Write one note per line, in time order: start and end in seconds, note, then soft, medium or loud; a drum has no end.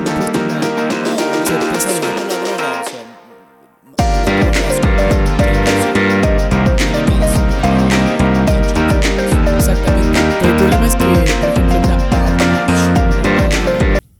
0.00 0.20 D#2 medium
0.00 1.73 D#3 medium
0.00 1.70 G3 medium
0.00 2.83 A#3 medium
0.06 0.28 A#3 medium
0.06 0.28 D#4 medium
0.06 0.28 G4 medium
0.06 0.28 A4 loud
0.06 snare medium
0.06 closed hi-hat loud
0.06 shaker medium
0.21 shaker medium
0.34 0.66 D#2 medium
0.34 0.42 G3 medium
0.34 0.56 A#3 medium
0.34 0.56 D#4 medium
0.34 0.56 G4 medium
0.34 0.56 A#4 medium
0.34 kick loud
0.34 snare medium
0.34 closed hi-hat medium
0.49 0.56 A#4 medium
0.49 shaker soft
0.62 0.70 G3 medium
0.62 0.84 A#3 loud
0.62 0.84 D#4 loud
0.62 0.84 G4 loud
0.62 0.84 A#4 loud
0.62 kick medium
0.62 snare loud
0.62 closed hi-hat medium
0.62 shaker medium
0.77 0.87 D#2 medium
0.77 0.84 D#5 medium
0.77 shaker soft
0.90 1.11 D#2 loud
0.90 0.98 G3 medium
0.90 1.12 A#3 medium
0.90 1.12 D#4 medium
0.90 1.12 G4 medium
0.90 1.12 C5 loud
0.90 kick medium
0.90 snare loud
0.90 closed hi-hat medium
0.90 shaker medium
1.05 1.12 A#3 medium
1.05 snare loud
1.05 shaker soft
1.18 1.26 G3 medium
1.18 1.40 A#3 medium
1.18 1.40 D#4 medium
1.18 1.40 G4 medium
1.18 1.40 A#4 loud
1.18 snare loud
1.18 closed hi-hat loud
1.18 shaker medium
1.33 1.40 D#4 medium
1.33 snare loud
1.33 shaker medium
1.46 1.88 D#2 medium
1.46 1.54 G3 medium
1.46 1.68 A#3 medium
1.46 1.68 D#4 medium
1.46 1.68 G4 medium
1.46 1.68 A#4 medium
1.46 snare loud
1.46 closed hi-hat medium
1.46 shaker soft
1.61 1.68 G4 medium
1.61 snare loud
1.61 shaker medium
1.74 2.86 C3 medium
1.74 1.82 F3 loud
1.74 2.86 F3 medium
1.74 1.96 A#3 loud
1.74 1.96 C4 loud
1.74 1.96 F4 loud
1.74 1.96 A#4 loud
1.74 kick loud
1.74 snare loud
1.74 closed hi-hat medium
1.74 shaker medium
1.89 snare loud
1.89 shaker soft
2.02 2.44 F2 loud
2.02 2.10 F3 medium
2.02 2.24 A#3 medium
2.02 2.24 C4 medium
2.02 2.24 F4 medium
2.02 2.24 A#4 medium
2.02 snare loud
2.02 closed hi-hat medium
2.02 shaker medium
2.17 2.24 C4 medium
2.17 kick loud
2.17 snare loud
2.17 shaker medium
2.30 2.52 A#3 medium
2.30 2.52 C4 medium
2.30 2.52 F4 medium
2.30 2.52 A#4 loud
2.30 snare loud
2.30 closed hi-hat loud
2.30 shaker medium
2.45 snare loud
2.45 shaker medium
2.58 2.79 F2 medium
2.58 2.66 F3 medium
2.58 2.80 A#3 medium
2.58 2.80 C4 medium
2.58 2.80 F4 medium
2.58 2.80 A#4 loud
2.58 closed hi-hat medium
2.58 shaker medium
2.73 2.80 A#4 medium
2.73 shaker soft
2.86 kick loud
2.86 snare medium
3.98 6.21 D3 medium
3.98 6.21 F3 medium
3.98 10.68 G3 medium
3.98 4.20 A#3 loud
3.98 6.21 A#3 medium
3.98 4.20 D4 medium
3.98 4.20 F4 medium
3.98 6.21 F4 loud
3.98 4.20 G4 medium
3.98 4.20 A#4 loud
3.98 4.22 F5 loud
3.98 kick loud
3.98 closed hi-hat medium
3.98 crash loud
3.98 shaker medium
4.14 shaker soft
4.27 4.48 G2 loud
4.27 4.48 A#3 loud
4.27 4.48 D4 medium
4.27 4.48 F4 medium
4.27 4.48 G4 medium
4.27 4.48 A#4 loud
4.27 closed hi-hat medium
4.27 shaker medium
4.41 4.53 D5 medium
4.41 kick loud
4.41 shaker medium
4.55 4.76 A#3 medium
4.55 4.76 D4 medium
4.55 4.76 F4 medium
4.55 4.76 G4 medium
4.55 4.76 A#4 medium
4.55 snare medium
4.55 clap loud
4.55 closed hi-hat loud
4.55 shaker medium
4.69 4.81 C5 medium
4.69 shaker medium
4.83 5.25 G2 medium
4.83 5.04 A#3 medium
4.83 5.04 D4 medium
4.83 5.04 F4 medium
4.83 5.04 G4 medium
4.83 5.04 A#4 medium
4.83 kick loud
4.83 closed hi-hat medium
4.98 5.21 D5 medium
4.98 shaker soft
5.11 5.32 A#3 medium
5.11 5.32 D4 medium
5.11 5.33 F4 medium
5.11 5.33 G4 medium
5.11 5.33 A4 medium
5.11 kick medium
5.11 closed hi-hat medium
5.11 shaker medium
5.26 shaker soft
5.39 5.80 G2 loud
5.39 5.60 A#3 medium
5.39 5.60 D4 medium
5.39 5.61 F4 medium
5.39 5.61 G4 medium
5.39 5.61 A#4 medium
5.39 5.52 D5 medium
5.39 kick medium
5.39 closed hi-hat medium
5.39 shaker medium
5.54 shaker medium
5.67 5.88 A#3 loud
5.67 5.88 D4 loud
5.67 5.88 F4 loud
5.67 5.88 G4 loud
5.67 5.89 A#4 loud
5.67 snare loud
5.67 clap loud
5.67 closed hi-hat loud
5.67 shaker medium
5.82 shaker medium
5.95 6.37 G2 loud
5.95 6.16 A#3 medium
5.95 6.16 D4 medium
5.95 6.16 F4 medium
5.95 6.17 G4 medium
5.95 6.17 A#4 loud
5.95 closed hi-hat medium
6.10 shaker medium
6.23 8.45 C3 medium
6.23 8.45 D#3 medium
6.23 6.44 A#3 loud
6.23 8.45 A#3 medium
6.23 6.44 C4 medium
6.23 6.45 D#4 medium
6.23 8.45 D#4 medium
6.23 6.45 G4 medium
6.23 6.45 A#4 loud
6.23 6.46 D#5 loud
6.23 kick loud
6.23 closed hi-hat medium
6.23 shaker medium
6.39 shaker medium
6.51 6.72 C2 loud
6.51 6.72 A#3 loud
6.51 6.73 C4 loud
6.51 6.73 D#4 medium
6.51 6.73 G4 loud
6.51 6.73 A#4 loud
6.51 closed hi-hat medium
6.51 shaker medium
6.66 6.77 C5 medium
6.66 kick loud
6.66 shaker medium
6.79 7.00 A#3 medium
6.79 7.01 C4 medium
6.79 7.01 D#4 medium
6.79 7.01 G4 medium
6.79 7.01 A#4 medium
6.79 snare medium
6.79 clap loud
6.79 closed hi-hat loud
6.79 shaker medium
6.94 7.05 D5 medium
6.94 shaker medium
7.07 7.49 C2 loud
7.07 7.29 A#3 medium
7.07 7.29 C4 medium
7.07 7.29 D#4 medium
7.07 7.29 G4 medium
7.07 7.29 A#4 medium
7.07 kick loud
7.07 closed hi-hat medium
7.22 7.45 D#5 medium
7.22 shaker soft
7.35 7.57 A#3 medium
7.35 7.57 C4 medium
7.35 7.57 D#4 medium
7.35 7.57 G4 medium
7.35 7.57 A#4 medium
7.35 kick medium
7.35 closed hi-hat medium
7.35 shaker medium
7.51 shaker soft
7.63 8.05 C2 loud
7.63 7.85 A#3 medium
7.63 7.85 C4 medium
7.63 7.85 D#4 medium
7.63 7.85 G4 medium
7.63 7.85 C5 medium
7.63 7.76 F5 medium
7.63 closed hi-hat medium
7.63 shaker medium
7.79 shaker medium
7.91 8.13 A#3 loud
7.91 8.13 C4 loud
7.91 8.13 D#4 loud
7.91 8.13 G4 loud
7.91 8.13 A#4 loud
7.91 snare loud
7.91 clap loud
7.91 closed hi-hat loud
7.91 shaker medium
8.06 shaker medium
8.19 8.61 C2 medium
8.19 8.41 A#3 medium
8.19 8.41 C4 medium
8.19 8.41 D#4 medium
8.19 8.41 G4 medium
8.19 8.41 A#4 loud
8.19 closed hi-hat medium
8.34 shaker medium
8.47 8.69 G3 loud
8.47 12.92 A#3 medium
8.47 8.69 A#3 medium
8.47 10.69 D#4 medium
8.47 8.69 D#4 medium
8.47 8.69 G4 medium
8.47 8.69 A#4 loud
8.47 8.71 D#5 loud
8.47 kick loud
8.47 closed hi-hat medium
8.47 shaker medium
8.63 shaker medium
8.75 8.96 D#2 loud
8.75 8.97 G3 loud
8.75 8.97 A#3 medium
8.75 8.97 D#4 medium
8.75 8.97 G4 medium
8.75 8.97 A#4 loud
8.75 closed hi-hat medium
8.75 shaker medium
8.90 9.01 D5 medium
8.90 kick medium
8.90 shaker medium
9.04 9.25 G3 medium
9.04 9.25 A#3 medium
9.04 9.25 D#4 medium
9.04 9.25 G4 medium
9.04 9.25 A#4 medium
9.04 snare medium
9.04 clap loud
9.04 closed hi-hat loud
9.04 shaker medium
9.18 9.29 C5 medium
9.18 shaker medium
9.31 9.73 D#2 medium
9.31 9.53 G3 medium
9.31 9.53 A#3 medium
9.31 9.53 D#4 medium
9.31 9.53 G4 medium
9.31 9.53 A4 medium
9.31 kick loud
9.31 closed hi-hat medium
9.47 9.70 D5 medium
9.47 shaker soft
9.59 9.81 G3 medium
9.59 9.81 A#3 medium
9.59 9.81 D#4 medium
9.59 9.81 G4 medium
9.59 9.81 A#4 medium
9.59 kick medium
9.59 closed hi-hat medium
9.59 shaker medium
9.75 shaker soft
9.87 10.29 D#2 loud
9.87 10.09 G3 medium
9.87 10.09 A#3 medium
9.87 10.09 D#4 medium
9.87 10.09 G4 medium
9.87 10.09 A#4 medium
9.87 10.00 D5 medium
9.87 kick medium
9.87 closed hi-hat medium
9.87 shaker medium
10.02 shaker soft
10.15 10.37 G3 loud
10.15 10.37 A#3 loud
10.15 10.37 D#4 loud
10.15 10.37 G4 loud
10.15 10.37 A#4 loud
10.15 snare loud
10.15 clap loud
10.15 closed hi-hat loud
10.15 shaker medium
10.30 shaker medium
10.43 10.85 D#2 medium
10.43 10.65 G3 loud
10.43 10.65 A#3 medium
10.43 10.65 D#4 medium
10.43 10.65 G4 medium
10.43 10.65 A#4 loud
10.43 closed hi-hat medium
10.58 shaker medium
10.71 13.99 F3 medium
10.71 10.93 A#3 loud
10.71 12.94 C4 medium
10.71 10.93 C4 medium
10.71 10.93 F4 medium
10.71 10.93 A#4 loud
10.71 10.93 C5 loud
10.71 10.95 F5 loud
10.71 kick loud
10.71 closed hi-hat medium
10.71 shaker medium
10.87 shaker medium
11.00 11.21 F2 medium
11.00 11.21 A#3 loud
11.00 11.21 C4 medium
11.00 11.21 F4 medium
11.00 11.21 A#4 medium
11.00 11.21 C5 loud
11.00 closed hi-hat medium
11.00 shaker medium
11.14 11.26 C5 medium
11.14 kick loud
11.14 shaker medium
11.28 11.49 A#3 medium
11.28 11.49 C4 medium
11.28 11.49 F4 medium
11.28 11.49 A#4 medium
11.28 11.49 C5 medium
11.28 snare medium
11.28 clap loud
11.28 closed hi-hat loud
11.28 shaker medium
11.43 11.54 D5 medium
11.43 shaker medium
11.56 11.98 F2 medium
11.56 11.77 A#3 medium
11.56 11.77 C4 medium
11.56 11.77 F4 medium
11.56 11.77 A#4 medium
11.56 11.77 C5 medium
11.56 kick loud
11.56 closed hi-hat medium
11.71 11.94 F5 medium
11.71 shaker soft
11.84 12.05 A#3 medium
11.84 12.05 C4 medium
11.84 12.05 F4 medium
11.84 12.05 A#4 medium
11.84 12.05 C5 medium
11.84 kick medium
11.84 closed hi-hat medium
11.84 shaker medium
11.99 shaker soft
12.12 12.53 F2 medium
12.12 12.33 A#3 medium
12.12 12.33 C4 medium
12.12 12.33 F4 medium
12.12 12.33 A#4 medium
12.12 12.33 D5 medium
12.12 12.24 F5 medium
12.12 kick medium
12.12 closed hi-hat medium
12.12 shaker medium
12.27 shaker soft
12.40 12.61 A#3 loud
12.40 12.61 C4 loud
12.40 12.61 F4 loud
12.40 12.61 A#4 loud
12.40 12.61 D5 loud
12.40 snare loud
12.40 clap loud
12.40 closed hi-hat loud
12.40 shaker medium
12.54 shaker medium
12.68 13.10 F2 loud
12.68 12.89 A#3 medium
12.68 12.89 C4 medium
12.68 12.90 F4 medium
12.68 12.90 A#4 medium
12.68 12.90 D#5 loud
12.68 open hi-hat medium
12.83 shaker medium
12.95 13.99 D3 medium
12.95 13.99 G3 medium
12.95 13.99 A#3 medium
12.95 13.17 A#3 loud
12.95 13.17 D4 medium
12.95 13.99 F4 medium
12.95 13.18 F4 medium
12.95 13.18 G4 medium
12.95 13.18 A#4 loud
12.95 13.19 F5 loud
12.95 kick loud
12.95 closed hi-hat medium
12.95 shaker medium
13.11 shaker soft
13.24 13.45 G2 medium
13.24 13.46 A#3 loud
13.24 13.46 D4 medium
13.24 13.46 F4 medium
13.24 13.46 G4 medium
13.24 13.46 C5 loud
13.24 closed hi-hat medium
13.24 shaker medium
13.39 13.50 D5 medium
13.39 kick medium
13.39 shaker medium
13.52 13.74 A#3 medium
13.52 13.74 D4 medium
13.52 13.74 F4 medium
13.52 13.74 G4 medium
13.52 13.74 A4 medium
13.52 snare medium
13.52 clap loud
13.52 closed hi-hat loud
13.52 shaker medium
13.67 13.78 C5 medium
13.67 shaker medium
13.80 13.99 G2 medium
13.80 13.99 A#3 medium
13.80 13.99 D4 medium
13.80 13.99 F4 medium
13.80 13.99 G4 medium
13.80 13.99 A#4 medium
13.80 kick loud
13.80 closed hi-hat medium
13.95 13.99 D5 medium
13.95 shaker soft